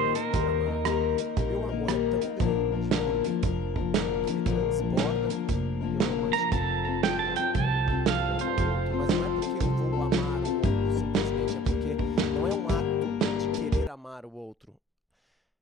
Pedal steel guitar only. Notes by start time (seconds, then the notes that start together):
Already playing: C5
0.16 A#4
6.33 A#5
6.53 A5
7.04 G5
7.19 A5
7.36 G5
7.55 A5
8.08 F5
8.41 C5